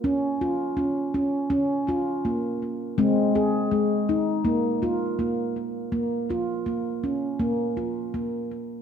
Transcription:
<<
  \new Staff \with { instrumentName = "Handpan" } { \time 4/4 \key bes \minor \tempo 4 = 82 r8 f'4 des'4 f'8 bes4 | c'8 aes'4 ees'4 f'8 bes4 | r8 f'4 des'4 f'8 bes4 | }
  \new Staff \with { instrumentName = "Handpan" } { \time 4/4 \key bes \minor des'4 des'8 r8 des'2 | aes4 aes8 r8 bes2 | bes4 bes8 r8 bes2 | }
>>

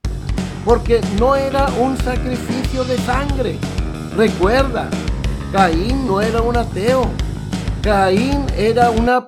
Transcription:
<<
  \new Staff \with { instrumentName = "Picked electric bass" } { \clef bass \time 4/4 \key ges \major \tempo 4 = 185 ges,,8 ges,,8 ges,,8 ges,,8 ges,,8 ges,,8 ges,,8 ees,8 | ees,8 ees,8 ees,8 ees,8 ees,8 ees,8 ees,8 aes,8 | ges,,8 ges,,8 ges,,8 ges,,8 ges,,8 ges,,8 ges,,8 ees,8 | ees,8 ees,8 ees,8 ees,8 ees,8 ees,8 ees,8 c,8 |
des,8 des,8 des,8 des,8 des,8 des,8 des,8 des,8 | aes,,8 aes,,8 aes,,8 aes,,8 aes,,8 aes,,8 aes,,8 aes,,8 | ges,,8 ges,,8 ges,,8 ges,,8 ges,,8 ges,,8 f,8 ees,8 | }
  \new DrumStaff \with { instrumentName = "Drums" } \drummode { \time 4/4 <hho bd>8. bd16 <hho sn>4 <hho bd>8 bd8 <hho sn>8 bd8 | hho8. bd16 <hho sn>4 <hho bd>8 bd8 sn8 sn8 | <cymc bd>4 <hho sn>8 bd8 <hho bd>4 <hho sn>8 bd8 | hho4 <hho sn>8 bd8 <hho bd>4 <hho sn>8 bd8 |
<hho bd>4 <hho sn>8 bd8 <hho bd>4 <hho sn>8 bd8 | <hho bd>4 <hho sn>8 bd8 <hho bd>4 <hho sn>8 bd8 | <hho bd>4 <hho sn>8 bd8 <hho bd>4 <hho sn>8 bd8 | }
>>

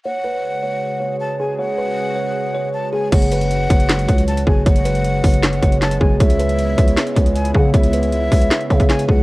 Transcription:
<<
  \new Staff \with { instrumentName = "Flute" } { \time 4/4 \key cis \phrygian \tempo 4 = 156 fis''2. a''8 gis''8 | fis''2. a''8 gis''8 | fis''2. a''8 gis''8 | fis''2. a''8 gis''8 |
e''2. gis''8 fis''8 | e''2. gis''8 fis''8 | }
  \new Staff \with { instrumentName = "Kalimba" } { \time 4/4 \key cis \phrygian cis''8 b'4 cis''4 cis''4 gis'8 | cis''8 b'4 cis''4 cis''4 gis'8 | cis''8 b'4 cis''4 cis''4 gis'8 | cis''8 b'4 cis''4 cis''4 gis'8 |
cis''8 b'4 cis''4 cis''4 gis'8 | cis''8 b'4 cis''4 cis''4 gis'8 | }
  \new Staff \with { instrumentName = "Ambient pad" } { \time 4/4 \key cis \phrygian << { <gis fis' gis'>1~ | <gis fis' gis'>1 | <fis gis fis'>1~ | <fis gis fis'>1 |
<b e'>1~ | <b e'>1 | } \\ { cis1~ | cis1 | cis1~ | cis1~ |
cis1~ | cis1 | } >> }
  \new Staff \with { instrumentName = "808-style bass" } { \clef bass \time 4/4 \key cis \phrygian r1 | r1 | fis,,4. fis,,4 cis,4 fis,,8 | fis,,4. fis,,4 fis,,4 fis,,8 |
cis,4. cis,8 r8 cis,4 cis8 | cis,4. cis,8 r8 cis4 cis,8 | }
  \new DrumStaff \with { instrumentName = "Drums" } \drummode { \time 4/4 r4 r4 r4 r4 | r4 r4 r4 r4 | <cymc hh bd>16 hh16 hh16 hh16 hh8 <hh bd>16 hh16 <hc hh sn>16 hh16 <hh bd>16 hh16 hh16 hh16 bd8 | <hh bd>16 hh16 hh16 hh16 hh8 <hho bd>16 hh16 <hc hh sn>16 hh16 <hh bd>16 hh16 <hc hh sn>16 hh16 bd8 |
<hh bd>16 hh16 hh16 hh16 hh8 <hh bd>16 hh16 <hc hh sn>16 hh16 <hh bd>16 hh16 hh16 hh16 bd8 | <hh bd>16 hh16 hh16 hh16 hh8 <hho bd>16 hh16 <hc hh sn>16 hh16 <hh bd>16 <hh bd>16 <hc hh sn>16 hh16 bd8 | }
>>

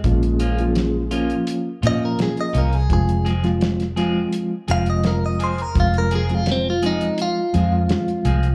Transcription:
<<
  \new Staff \with { instrumentName = "Clean electric guitar" } { \time 4/4 \key f \minor \tempo 4 = 84 aes4. r4 ees''16 bes'16 aes'16 ees''16 bes'16 aes'16 | aes'8 r2 f''16 ees''16 bes'16 ees''16 c''16 bes'16 | f'16 bes'16 aes'16 f'16 c'16 f'16 ees'8 f'2 | }
  \new Staff \with { instrumentName = "Clean electric guitar" } { \time 4/4 \key f \minor r8 <f bes des' f'>8 r8 <f bes des' f'>8 r8 <f bes des' f'>8 r8 <f bes des' f'>8 | r8 <f aes c' aes'>8 r8 <f aes c' aes'>8 r8 <f aes c' aes'>8 r8 <f aes c' aes'>8 | r8 <f aes c' aes'>8 r8 <f aes c' aes'>8 r8 <f aes c' aes'>8 r8 <f aes c' aes'>8 | }
  \new Staff \with { instrumentName = "Reed electric piano" } { \time 4/4 \key f \minor <f bes des' f'>8 r16 <f bes des' f'>8 r16 <f bes des' f'>8. r16 <f bes des' f'>4~ <f bes des' f'>16 r16 | <f aes c' f'>8 r16 <f aes c' f'>8 r16 <f aes c' f'>8. r16 <f aes c' f'>4~ <f aes c' f'>16 r16 | <f aes c' f'>8 r16 <f aes c' f'>8 r16 <f aes c' f'>8. r16 <f aes c' f'>4~ <f aes c' f'>16 r16 | }
  \new Staff \with { instrumentName = "Fingered electric bass" } { \clef bass \time 4/4 \key f \minor bes,,2 r8 bes,8 r8 c,8 | f,,2 r8 f,,4. | f,,2 r8 f,8 r8 c,8 | }
  \new DrumStaff \with { instrumentName = "Drums" } \drummode { \time 4/4 <hh bd>16 hh16 hh16 hh16 <hh sn>8 hh16 hh16 hh8 hh8 <hh sn>16 hh16 hh16 hh16 | <hh bd>16 hh16 <hh sn>16 <hh sn>16 <hh sn>16 <hh sn>16 <hh sn>8 hh8 hh16 hh16 <hh sn>8 hh16 hh16 | <hh bd>16 hh16 hh16 hh16 <hh sn>8 hh16 hh16 hh8 hh8 <hh sn>16 hh16 hh16 hh16 | }
>>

